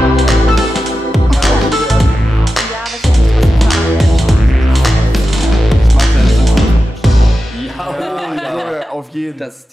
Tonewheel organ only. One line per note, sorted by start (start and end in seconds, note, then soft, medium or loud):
0.00 0.55 C4 medium
0.00 0.55 E4 medium
0.00 0.55 G4 medium
0.00 0.55 B4 loud
0.57 1.12 C4 medium
0.57 1.12 E4 medium
0.57 1.12 G4 medium
0.57 1.12 B4 medium
1.14 1.27 C4 medium
1.14 1.27 E4 medium
1.14 1.27 G4 medium
1.14 1.27 B4 medium
1.43 1.59 C4 medium
1.43 1.59 E4 medium
1.43 1.59 G4 medium
1.43 1.59 B4 medium
1.62 1.69 C4 medium
1.62 1.69 E4 medium
1.62 1.69 G4 medium
1.62 1.69 B4 medium
6.58 6.77 C4 medium
6.58 6.77 E4 medium
6.58 6.77 G4 medium
6.58 6.77 B4 loud
7.05 7.24 C4 medium
7.05 7.24 E4 medium
7.05 7.24 G4 medium
7.05 7.24 B4 medium